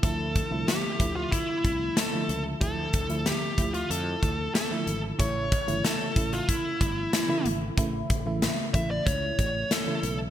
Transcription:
<<
  \new Staff \with { instrumentName = "Lead electric guitar" } { \time 4/4 \key d \minor \tempo 4 = 93 a'4 g'8. f'16 e'4 a'8. r16 | a'4 g'8. f'16 a'4 a'8. r16 | cis''4 a'8. f'16 e'4. r8 | r4. e''16 d''16 cis''4 a'8. r16 | }
  \new Staff \with { instrumentName = "FM electric piano" } { \clef bass \time 4/4 \key d \minor <d f a e'>8 r16 <d f a e'>8 r16 <d f a e'>4~ <d f a e'>16 r8 <d f a e'>8 r16 | <d f a e'>8 r16 <d f a e'>8 r16 <d f a e'>4~ <d f a e'>16 r8 <d f a e'>8 r16 | <cis e a e'>8 r16 <cis e a e'>8 r16 <cis e a e'>4~ <cis e a e'>16 r8 <cis e a e'>8 r16 | <cis e a e'>8 r16 <cis e a e'>8 r16 <cis e a e'>4~ <cis e a e'>16 r8 <cis e a e'>8 r16 | }
  \new Staff \with { instrumentName = "Fretless electric bass" } { \clef bass \time 4/4 \key d \minor d,8. c,16 r8 d,8 r8 c,8 r8 cis,8 | d,8 d,8. r16 d,8 f,8 d,8 r8 gis,,8 | a,,8. g,,16 r8 a,,8 r8 g,,8 r8 gis,,8 | a,,8 a,,8. r16 a,,8 cis,8 a,,8 r8 b,,8 | }
  \new DrumStaff \with { instrumentName = "Drums" } \drummode { \time 4/4 <hh bd>8 <hh bd>8 <hh sn>8 <hh bd>8 <hh bd>8 <hh bd>8 <hh sn>8 hh8 | <hh bd>8 <hh bd>16 hh16 <hh sn>8 <hh bd>16 hh16 hh8 <hh bd>8 <hh sn>8 hh8 | <hh bd>8 <hh bd>16 hh16 <hh sn>8 <hh bd>16 hh16 <hh bd>8 <hh bd>8 <hh sn>8 hh8 | <hh bd>8 <hh bd>8 <hh sn>8 <hh bd>8 <hh bd>8 <hh bd>8 <hh sn>8 hh8 | }
>>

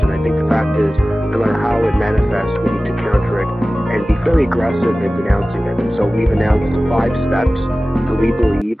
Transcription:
<<
  \new Staff \with { instrumentName = "Clean electric guitar" } { \time 9/8 \key bes \dorian \tempo 4. = 83 c''16 bes'8 aes'16 c''16 ees''16 c''8 aes'16 ees''16 g'16 c''16 aes'8 c''16 aes'16 c''16 ees''16 | aes'16 des''16 bes'16 c''16 des''16 ees''8 bes'16 c''8 des''16 c''16 bes'16 des''16 bes'16 c''16 f''16 ees''16 | c''16 bes'8 aes'16 des''16 f''16 des''8 bes'16 f''16 aes'16 des''16 bes'8 des''16 bes'16 des''16 f''16 | aes'16 c''16 aes'16 bes'16 c''16 ees''8 bes'16 c''8 ees''16 des''16 c''16 ees''16 bes'16 c''16 f''16 ees''16 | }
  \new Staff \with { instrumentName = "Clean electric guitar" } { \time 9/8 \key bes \dorian << { r8 ees'8 g'8 c'16 ees'16 c'4 c'8 f'16 g'8. | r8 des'8 f'8 des'8 aes4 aes8 f'16 aes'8. | r8 des'8 f'8 des'8 aes2~ aes8~ | aes8 ees'8 f'16 aes'16 c'16 ees'16 aes4 aes8 f'4 | } \\ { <aes, ees>2~ <aes, ees>8 ees4. aes,8 | bes,2~ bes,8 f4. bes,8 | bes,2~ bes,8 f8 bes,8 aes,8 g,8 | f,2~ f,8 f4. f,8 | } >> }
  \new Staff \with { instrumentName = "Fingered electric bass" } { \clef bass \time 9/8 \key bes \dorian ees,2 aes,,4. aes,,8 aes,,8 | bes,,2 bes,,2 bes,,8 | f,2 bes,,4. bes,,8 g,,8 | f,,2 f,,2 f,,8 | }
  \new DrumStaff \with { instrumentName = "Drums" } \drummode { \time 9/8 <hh bd>8 hh8 <hh sn>8 hh8 <hh bd>8 hh8 <hh sn>8 hh8 <hh bd>8 | <hh bd>8 hh8 <hh sn>8 hh8 <hh bd>8 hh8 <hh sn>8 hh8 <hh bd>8 | <hh bd>8 <hh sn>8 <hh sn>8 hh8 <hh bd>8 hh8 <hh sn>8 hh8 <hh bd>8 | <hh bd>8 hh8 <hh sn>8 hh8 <hh bd>8 <hh sn>8 <hh sn>8 hh8 <hh bd>8 | }
>>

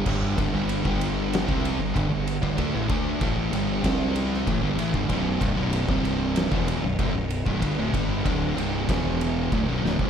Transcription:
<<
  \new Staff \with { instrumentName = "Distorted electric guitar" } { \clef bass \time 4/4 \key g \major \tempo 4 = 95 <g, d g>8 <g, d>16 <g, d g>8 <g, d g>4 <c g c'>8 <g, d>16 <g, d>16 <g, d>8 <g, d>16 | <d a>16 <a, e>16 <d a d'>8 <a, e a>8 <g, d g>8 <c g c'>4 <a, e>16 <g, d>16 <a, e>16 <g, d>16 | <b,, fis, b,>8 <c, g,>16 <b,, fis, b,>8 <c, g, c>4 <e, b, e>8 <b,, fis,>16 <b,, fis,>16 <b,, fis,>8 <c, g,>16 | <g, d>16 <d, a,>16 <g, d g>8 <d, a, d>8 <c, g, c>8 <e, b, e>4 <d, a,>16 <b,, fis,>16 <d, a,>16 <c, g,>16 | }
  \new Staff \with { instrumentName = "Distorted electric guitar" } { \clef bass \time 4/4 \key g \major <g, d g>8 <g, d>16 <g, d g>8 <g, d g>4 <c g c'>8 <g, d>16 <g, d>16 <g, d>8 <g, d>16 | <d a>16 <a, e>16 <d a d'>8 <a, e a>8 <g, d g>8 <c g c'>4 <a, e>16 <g, d>16 <a, e>16 <g, d>16 | <b,, fis, b,>8 <c, g,>16 <b,, fis, b,>8 <c, g, c>4 <e, b, e>8 <b,, fis,>16 <b,, fis,>16 <b,, fis,>8 <c, g,>16 | <g, d>16 <d, a,>16 <g, d g>8 <d, a, d>8 <c, g, c>8 <e, b, e>4 <d, a,>16 <b,, fis,>16 <d, a,>16 <c, g,>16 | }
  \new Staff \with { instrumentName = "Overdriven electric guitar" } { \clef bass \time 4/4 \key g \major <g, d g>8 <g, d>16 <g, d g>8 <g, d g>4 <c g c'>8 <g, d>16 <g, d>16 <g, d>8 <g, d>16 | <d a>16 <a, e>16 <d a d'>8 <a, e a>8 <g, d g>8 <c g c'>4 <a, e>16 <g, d>16 <a, e>16 <g, d>16 | <b,, fis, b,>8 <c, g,>16 <b,, fis, b,>8 <c, g, c>4 <e, b, e>8 <b,, fis,>16 <b,, fis,>16 <b,, fis,>8 <c, g,>16 | <g, d>16 <d, a,>16 <g, d g>8 <d, a, d>8 <c, g, c>8 <e, b, e>4 <d, a,>16 <b,, fis,>16 <d, a,>16 <c, g,>16 | }
  \new Staff \with { instrumentName = "Fingered electric bass" } { \clef bass \time 4/4 \key g \major g,,8 g,,16 g,,8 g,,4 c,8 g,,16 g,,16 g,,8 g,,16 | d,16 a,,16 d,8 a,,8 g,,8 c,4 a,,16 g,,16 a,,16 g,,16 | b,,,8 c,,16 b,,,8 c,,4 e,,8 b,,,16 b,,,16 b,,,8 c,,16 | g,,16 d,,16 g,,8 d,,8 c,,8 e,,4 d,,16 b,,,16 d,,16 c,,16 | }
  \new DrumStaff \with { instrumentName = "Drums" } \drummode { \time 4/4 <cymc bd>8 <bd cymr>8 cymr16 bd16 cymr8 <cymr sn>16 bd16 cymr8 <bd cymr>8 cymr16 bd16 | <bd cymr>8 <bd cymr>8 <bd cymr>8 cymr8 <bd cymr sn>8 cymr16 sn16 <bd cymr>8 cymr16 bd16 | <bd cymr>8 <bd cymr>8 cymr16 bd16 cymr8 <cymr sn>16 bd16 cymr8 <bd cymr>8 cymr16 bd16 | <bd cymr>8 <bd cymr>8 <bd cymr>8 cymr8 <bd cymr sn>8 cymr8 <bd cymr>8 sn16 bd16 | }
>>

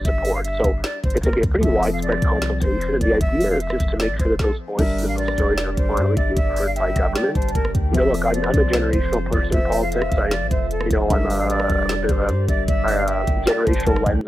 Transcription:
<<
  \new Staff \with { instrumentName = "Soft synth lead" } { \time 4/4 \key g \dorian \tempo 4 = 152 r1 | r1 | r1 | d''2.~ d''8 e''8 |
d''4 g''4. a''4 g''8 | c''2.~ c''8 d''8 | c''4 f''4. e''8 r4 | d''2.~ d''8 e''8 |
d''4 g''4. a''4 g''8 | }
  \new Staff \with { instrumentName = "Flute" } { \time 4/4 \key g \dorian e''8. f''16 e''4 d''8 c''8 bes'8 r8 | e''8. f''16 d''4. c''4 d''8 | e''8. f''16 e''4 d''8 c''8 a'8 r8 | e''8. f''16 d''4. c''4 d''8 |
e''8. f''16 e''4 d''8 c''8 bes'8 r8 | e''8. f''16 d''4. c''4 d''8 | e''8. f''16 e''4 d''8 c''8 a'8 r8 | e''8. f''16 d''4. c''4 d''8 |
e''8. f''16 e''4 d''8 c''8 bes'8 r8 | }
  \new Staff \with { instrumentName = "Ambient pad" } { \time 4/4 \key g \dorian r1 | r1 | r1 | <g g' bes' d''>1~ |
<g g' bes' d''>1 | <f f' a' c''>1~ | <f f' a' c''>1 | <g g' bes' d''>1~ |
<g g' bes' d''>1 | }
  \new Staff \with { instrumentName = "Grand piano" } { \time 4/4 \key g \dorian <g d' bes'>1 | <f c' a'>1~ | <f c' a'>1 | <g d' bes'>1~ |
<g d' bes'>1 | <f c' a'>1~ | <f c' a'>1 | <g d' bes'>1~ |
<g d' bes'>1 | }
  \new Staff \with { instrumentName = "808-style bass" } { \clef bass \time 4/4 \key g \dorian g,,4. g,,8 r8 g,,8 g,,8 d,8 | f,,4. c,4 f,,8. g,,16 f,,8 | f,,4. f,,8. a,,16 f,,8 r4 | g,,8. a,,8. f,,4 g,,8 g,8 g,,8 |
g,,4. g,,8 r8 g,,8 g,,8 d,8 | f,,4. c,4 f,,8. g,,16 f,,8 | f,,4. f,,8. a,,16 f,,4 f,,8 | g,,8. a,,8. f,,4 g,,8 g,8 g,,8 |
g,,4. g,,8 r8 g,,8 g,,8 d,8 | }
  \new DrumStaff \with { instrumentName = "Drums" } \drummode { \time 4/4 <hh bd>8 hho8 hh8 <hh bd>8 \tuplet 3/2 { <hh sn>16 r16 r16 <hh bd>16 hh16 hh16 } <hh bd>16 ss16 <hh bd>8 | <hh bd>8 hho8 hh16 ss16 <hh bd>8 <hh sn>8 <hh bd>8 hh8 <hh bd>8 | <hh bd>8 hho8 hh16 ss16 <hh bd>8 <hh sn>8 <hh bd>8 <bd sn>4 | <cymc hh bd>8 hho8 hh16 ss16 <hh bd>8 <hh sn>8 <hh bd>8 hh8 <hh bd>8 |
<hh bd>8 hho8 hh8 <hh bd>8 \tuplet 3/2 { <hh sn>16 r16 r16 <hh bd>16 hh16 hh16 } <hh bd>16 ss16 <hh bd>8 | <hh bd>8 hho8 hh16 ss16 <hh bd>8 <hh sn>8 <hh bd>8 hh8 <hh bd>8 | <hh bd>8 hho8 hh16 ss16 <hh bd>8 <hh sn>8 <hh bd>8 hh16 ss16 <hh bd>8 | <hh bd>8 hho8 hh16 ss16 <hh bd>8 <hh sn>8 <hh bd>8 hh8 <hh bd>8 |
<hh bd>8 hho8 hh8 <hh bd>8 \tuplet 3/2 { <hh sn>16 r16 r16 <hh bd>16 hh16 hh16 } <hh bd>16 ss16 <hh bd>8 | }
>>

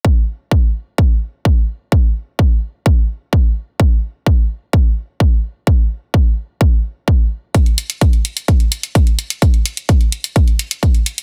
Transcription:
\new DrumStaff \with { instrumentName = "Drums" } \drummode { \time 4/4 \tempo 4 = 128 bd4 bd4 bd4 bd4 | bd4 bd4 bd4 bd4 | bd4 bd4 bd4 bd4 | bd4 bd4 bd4 bd4 |
<hh bd>16 hh16 hh16 hh16 <hh bd>16 hh16 hh16 hh16 <hh bd>16 hh16 hh16 hh16 <hh bd>16 hh16 hh16 hh16 | <hh bd>16 hh16 hh16 hh16 <hh bd>16 hh16 hh16 hh16 <hh bd>16 hh16 hh16 hh16 <hh bd>16 hh16 hh16 hh16 | }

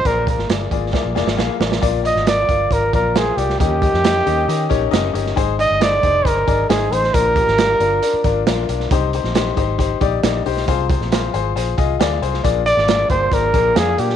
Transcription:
<<
  \new Staff \with { instrumentName = "Trumpet" } { \time 4/4 \key bes \mixolydian \tempo 4 = 136 bes'8 bes'8 r2. | r8 ees''8 d''4 bes'8 bes'8 aes'8 g'8 | g'2. r4 | r8 ees''8 d''4 bes'4 aes'8 c''8 |
bes'2. r4 | r1 | r1 | r8 d''4 c''8 bes'4 aes'8 g'8 | }
  \new Staff \with { instrumentName = "Grand piano" } { \time 4/4 \key bes \mixolydian <bes f' aes' d''>8 <bes f' aes' d''>8 <bes f' aes' d''>8 <bes f' aes' d''>8 <bes f' aes' d''>8 <bes f' aes' d''>8 <bes f' aes' f''>8 <bes f' aes' d''>8 | <f' bes' d''>8 <f' bes' d''>8 <f' bes' d''>8 <f' bes' f''>8 <f' bes' d''>8 <f' bes' d''>8 <f' bes' c''>8 <f' bes' d''>8 | <des' ees' g' bes' ees''>8 <des' ees' g' bes' ees''>8 <des' ees' g' bes' ees''>8 <des' ees' g' bes' ees''>8 <des' ees' g' bes' ees''>8 <des' ees' g' bes' des''>8 <des' ees' g' bes' ees''>8 <des' ees' g' bes' ees''>8 | <ees' aes' c''>8 <ees' aes' d''>8 <ees' aes' c''>8 <ees' aes' c''>8 <ees' aes' c''>8 <ees' aes' d''>8 <ees' aes' c''>8 <ees' aes' c''>8 |
<d' f' bes'>8 <d' f' g'>8 <d' f' g'>8 <d' f' bes'>8 <d' f' bes'>8 <d' f' bes'>8 <d' f' bes'>8 <d' f' bes'>8 | <ees' g' c''>8 <ees' g' c''>8 <ees' g' c''>8 <ees' g' c''>8 <ees' g' c''>8 <ees' g' d''>8 <ees' g' d''>8 <ees' g' c''>8 | <f' aes' c''>8 <f' aes' c''>8 <f' aes' c''>8 <f' aes' c''>8 <f' aes' c''>8 <f' aes' ees''>8 <f' aes' d''>8 <f' aes' c''>8 | <bes d' f' aes' d''>8 <bes d' f' aes' d''>8 <bes d' f' aes' d''>8 <bes d' f' aes' c''>8 <bes d' f' aes' d''>8 <bes d' f' aes' bes'>8 <bes d' f' aes' f''>8 <bes d' f' aes' d''>8 | }
  \new Staff \with { instrumentName = "Grand piano" } { \clef bass \time 4/4 \key bes \mixolydian bes,4. r2 r8 | bes,4. r2 r8 | ees4. r2 r8 | aes4. r2 r8 |
bes,4. r2 r8 | c4. r2 r8 | c4. r2 r8 | bes,4. r2 r8 | }
  \new Staff \with { instrumentName = "Fingered electric bass" } { \clef bass \time 4/4 \key bes \mixolydian bes,,8. aes,,16 g,,8 aes,,8 r16 bes,,16 f,,16 aes,,16 bes,,16 r16 a,,8 | bes,,8. aes,,8. g,,8 aes,,8 bes,,4 c,8 | ees,8. f,8. ees,8 ees8 bes,,8 ges,,8 g,,8 | aes,,8. g,,8. f,,8 g,,8 aes,,8 aes,,8 a,,8 |
bes,,8. aes,,8. g,,8 r8 aes,,8 bes,,8 ces,8 | c,8. bes,,8. aes,,4 bes,,8 bes,,8 ces,8 | c,8. bes,,8. aes,,8 bes,,8 c,8 d,8 c,8 | bes,,8. aes,,8. g,,8 aes,,8 bes,,8 f,8 bes,8 | }
  \new DrumStaff \with { instrumentName = "Drums" } \drummode { \time 4/4 <hh bd>8 <hh bd>16 sn16 <hh sn>8 <hh bd>8 <bd sn>8 sn16 sn16 sn8 sn16 sn16 | <hh bd>8 hh16 sn16 <hh sn>8 <hh bd>8 <hh bd>8 <hh bd>8 <hh sn>8 hh16 sn16 | <hh bd>8 <hh bd>16 sn16 <hh sn>8 hh8 hh8 <hh bd>8 <hh sn>8 hh16 sn16 | <hh bd>8 hh8 <hh sn>8 <hh bd>8 <hh bd>8 <hh bd>8 <hh sn>8 hh16 sn16 |
<hh bd>8 <hh bd>16 sn16 <hh sn>8 hh8 hh8 <hh bd>8 <hh sn>8 hh16 sn16 | <hh bd>8 hh16 sn16 <hh sn>8 <hh bd>8 <hh bd>8 <hh bd>8 <hh sn>8 hho16 sn16 | <hh bd>8 <hh bd>16 sn16 <hh sn>8 hh8 hh8 <hh bd>8 <hh sn>8 hh16 sn16 | <hh bd>8 hh16 sn16 <hh sn>8 <hh bd>8 <hh bd>8 <hh bd>8 <hh sn>8 hh16 sn16 | }
>>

